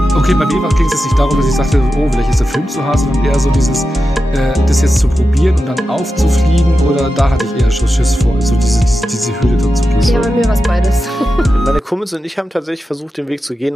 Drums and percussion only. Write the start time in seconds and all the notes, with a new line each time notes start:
0.10 closed hi-hat
0.30 closed hi-hat
0.50 closed hi-hat
0.71 kick, closed hi-hat
0.91 cross-stick, closed hi-hat
1.11 kick, closed hi-hat
1.31 closed hi-hat
1.72 kick, closed hi-hat
1.92 closed hi-hat
2.13 closed hi-hat
2.33 kick, closed hi-hat
2.53 cross-stick, closed hi-hat
2.74 closed hi-hat
2.94 kick
3.14 closed hi-hat
3.34 closed hi-hat
3.54 kick, closed hi-hat
3.75 closed hi-hat
3.95 closed hi-hat
4.16 cross-stick, closed hi-hat
4.36 closed hi-hat
4.55 closed hi-hat
4.96 kick, closed hi-hat
5.16 closed hi-hat
5.37 closed hi-hat
5.57 closed hi-hat
5.77 cross-stick, closed hi-hat
5.98 closed hi-hat
6.38 closed hi-hat
6.58 closed hi-hat
6.78 closed hi-hat
6.99 closed hi-hat
7.19 kick, closed hi-hat
7.39 cross-stick, closed hi-hat
7.59 kick, closed hi-hat
7.79 closed hi-hat
8.21 kick, closed hi-hat
8.41 closed hi-hat
8.62 closed hi-hat
8.82 kick, closed hi-hat
9.02 cross-stick, closed hi-hat
9.23 closed hi-hat
9.42 kick
9.63 closed hi-hat
9.83 closed hi-hat
10.03 kick, closed hi-hat
10.23 closed hi-hat
10.44 closed hi-hat
10.64 cross-stick, closed hi-hat
10.84 closed hi-hat
11.04 closed hi-hat
11.45 kick, closed hi-hat
11.66 closed hi-hat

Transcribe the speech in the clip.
Okay, bei mir ging es jetzt nicht darum, dass ich sagte, oh, vielleicht ist der Film zu hart, sondern eher so dieses, äh, das jetzt zu probieren und dann aufzufliegen oder da hatte ich eher schon Schiss vor, also diese, diese, diese Hürde dazu gehen. Ja, bei mir war es beides. Ja, meine Kumpels und ich haben tatsächlich versucht, den Weg zu gehen.